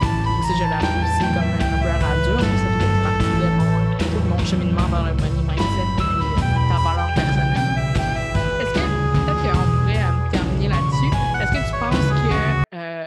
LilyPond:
<<
  \new Staff \with { instrumentName = "Harmonica" } { \time 4/4 \key e \mixolydian \tempo 4 = 76 a''16 b''16 ais''16 a''16 g''16 a''16 g''16 e''16 g''16 e''16 b'8 a'4~ | a'4 r2 b''8 e'''16 b''16 | g''16 b''16 b''16 g''16 g''16 g''16 g''16 e''16 g''16 e''16 b'8 gis'4~ | gis'4 r8 cis'''16 b''16 gis''16 fis''16 e''16 cis''16 b'16 gis'16 fis'8 | }
  \new Staff \with { instrumentName = "Tonewheel organ" } { \time 4/4 \key e \mixolydian <e' b' cis''>1 | <b' cis'' e'' g''>1 | <fis' gis' b' d''>1 | <fis' gis' b' d''>1 | }
  \new Staff \with { instrumentName = "Distorted electric guitar" } { \clef bass \time 4/4 \key e \mixolydian <a, e>4 <a, fis>8 <a, fis>8 <a, e>4 <a, fis>8 <a, fis>8 | <a, e>4 <a, fis>8 <a, fis>8 <a, e>4 <a, fis>8 <a, fis>8 | <e, b,>4 <e, cis>8 <e, cis>8 <e, b,>4 <e, cis>8 <e, cis>8 | <e, b,>4 <e, cis>8 <e, cis>8 <e, b,>4 <e, cis>8 <e, cis>8 | }
  \new Staff \with { instrumentName = "Picked electric bass" } { \clef bass \time 4/4 \key e \mixolydian a,,8 a,,8 e,8 e,8 cis,8 cis,8 g,,8 g,,8 | a,,8 a,,8 e,8 e,8 cis,8 cis,8 g,,8 d,8 | e,,8 e,,8 b,,8 b,,8 gis,,8 gis,,8 d,8 d,8 | e,,8 e,,8 b,,8 b,,8 gis,,8 gis,,8 d,8 d,8 | }
  \new DrumStaff \with { instrumentName = "Drums" } \drummode { \time 4/4 <hho bd>8 hho8 <hho sn>8 hho8 <hho bd>8 <hho bd>8 <hho sn>8 <hho bd>16 sn16 | <hho bd>8 hho8 <hho sn>8 <hho bd>8 <hho bd>8 <hho bd sn>8 <hho sn>8 <hho bd>16 sn16 | <hho bd>8 hho8 <hho sn>8 hho8 <hho bd>8 <hho bd sn>8 <hho sn>8 <hho bd>16 sn16 | <hho bd>8 hho8 <hho sn>8 <hho bd>8 <hho bd>8 <hho bd>8 <hho sn>8 <hho bd>8 | }
>>